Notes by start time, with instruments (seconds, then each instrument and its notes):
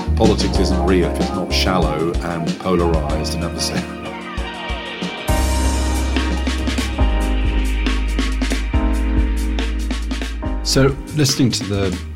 Already playing: tine electric piano F3 F#3 A#3 C#4 D#4 F4
0.07 fingered electric bass D#2
0.23 fingered electric bass C2, muted clean electric guitar stroke, snare
0.39 clean electric guitar C#4 F#4 A#4, snare
0.54 fingered electric bass C#2, tine electric piano G#3 C4 C#4 D#4 F4, muted clean electric guitar stroke, kick, closed hi-hat
0.70 clean electric guitar C4 F4 G#4, snare, closed hi-hat
0.88 muted clean electric guitar stroke, closed hi-hat
1.02 tine electric piano G#3 C4 C#4 D#4 F4, muted clean electric guitar stroke, closed hi-hat
1.19 clean electric guitar C4 F4 G#4, snare
1.34 closed hi-hat
1.49 fingered electric bass C#2, tine electric piano G#3 C4 C#4 D#4 F4, muted clean electric guitar stroke, closed hi-hat
1.66 fingered electric bass C#3, clean electric guitar C4 F4 G#4, closed hi-hat
1.82 clean electric guitar C4 F4 G#4, kick, closed hi-hat
1.99 closed hi-hat
2.14 muted clean electric guitar stroke, kick, closed hi-hat
2.30 clean electric guitar C4 F4 A#4, closed hi-hat
2.46 muted clean electric guitar stroke, snare
2.62 muted clean electric guitar stroke, closed hi-hat
2.78 fingered electric bass D2, clean electric guitar C4 F4 G#4, closed hi-hat
2.94 clean electric guitar C4 F4 G#4, kick, closed hi-hat
3.08 fingered electric bass D#2, tine electric piano F#3 A#3 C#4 D#4 F4, clean electric guitar C#4 F#4 A#4, kick, closed hi-hat
3.25 snare, closed hi-hat
3.41 muted clean electric guitar stroke, closed hi-hat
3.56 tine electric piano F#3 A#3 C#4 D#4 F4, clean electric guitar C#4 F#4 A#4, closed hi-hat
3.76 snare
3.89 muted clean electric guitar stroke, closed hi-hat
4.05 clean electric guitar C#4 F#4 A#4, closed hi-hat
4.21 muted clean electric guitar stroke, closed hi-hat
4.37 clean electric guitar C#4 F#4 A#4, kick, closed hi-hat
4.54 vibraphone C#6, closed hi-hat
4.69 tine electric piano C#5, vibraphone A#5, muted clean electric guitar stroke, kick, closed hi-hat
4.85 tine electric piano A#4, muted clean electric guitar stroke, closed hi-hat
5.01 tine electric piano G#4, vibraphone F#5, muted clean electric guitar stroke, snare
5.17 tine electric piano F#4, vibraphone D#5, closed hi-hat
5.33 fingered electric bass G1, clean electric guitar C#4 F#4 A#4, tine electric piano D#4, kick, closed hi-hat
5.48 tine electric piano C#4, muted clean electric guitar stroke, closed hi-hat
5.63 fingered electric bass G#1, tine electric piano G#3 A#3 C#4 D#4 F#4, muted clean electric guitar stroke, kick, closed hi-hat
5.80 clean electric guitar C#4 F#4 G#4, closed hi-hat
5.97 muted clean electric guitar stroke, closed hi-hat
6.11 tine electric piano G#3 A#3 C#4 D#4 F4, muted clean electric guitar stroke, closed hi-hat
6.29 clean electric guitar C#4 F#4 G#4, snare
6.45 closed hi-hat
6.59 fingered electric bass G#1, tine electric piano G#3 A#3 C#4 D#4 F#4, muted clean electric guitar stroke, closed hi-hat
6.76 fingered electric bass G#2, clean electric guitar C#4 F#4 G#4, closed hi-hat
6.93 clean electric guitar C#4 F#4 G#4, kick, closed hi-hat
7.08 tine electric piano C#5, closed hi-hat
7.24 tine electric piano A#4, muted clean electric guitar stroke, kick, closed hi-hat
7.40 clean electric guitar C#4 F#4 A#4, tine electric piano G#4, closed hi-hat
7.56 tine electric piano F#4, muted clean electric guitar stroke, snare
7.72 tine electric piano D#4, muted clean electric guitar stroke, closed hi-hat
7.88 fingered electric bass D#2, tine electric piano F#3 A#3 C#4 D#4 F4, clean electric guitar C#4 F#4 A#4, kick, closed hi-hat
8.04 clean electric guitar C#4 F#4 A#4, closed hi-hat
8.21 fingered electric bass D#2, clean electric guitar C#4 F#4 A#4, closed hi-hat
8.36 closed hi-hat
8.52 muted clean electric guitar stroke, closed hi-hat
8.68 tine electric piano F#3 A#3 C#4 D#4 F#4, clean electric guitar C#4 F#4 A#4, closed hi-hat
8.86 snare
9.00 muted clean electric guitar stroke, closed hi-hat
9.16 clean electric guitar C#4 F#4 A#4, closed hi-hat
9.32 muted clean electric guitar stroke, closed hi-hat
9.48 clean electric guitar C#4 F#4 A#4, kick, closed hi-hat
9.65 closed hi-hat
9.80 tine electric piano F#3 A#3 C#4 D#4 F#4, muted clean electric guitar stroke, kick, closed hi-hat
9.96 muted clean electric guitar stroke, closed hi-hat
10.12 muted clean electric guitar stroke, snare
10.28 muted clean electric guitar stroke, kick, closed hi-hat
10.44 fingered electric bass D2, clean electric guitar C#4 F#4 A#4, kick, open hi-hat
10.60 clean electric guitar C#4 F#4 A#4, closed hi-hat